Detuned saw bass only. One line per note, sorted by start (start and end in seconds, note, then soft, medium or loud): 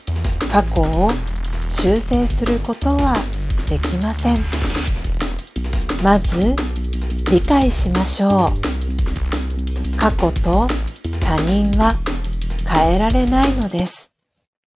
0.07 0.40 E2 medium
0.42 0.92 A1 medium
0.93 2.12 E1 loud
2.13 2.63 G1 medium
2.82 3.14 D2 medium
3.16 3.66 G1 medium
3.67 4.52 D2 loud
4.53 4.86 D2 medium
4.87 5.37 E1 loud
7.61 8.12 C2 loud
9.16 9.32 C2 medium
10.36 10.86 A1 loud
13.10 13.60 G1 medium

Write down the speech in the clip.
過去を修正することはできません。まず、理解しましょう。過去と他人は変えられないのです。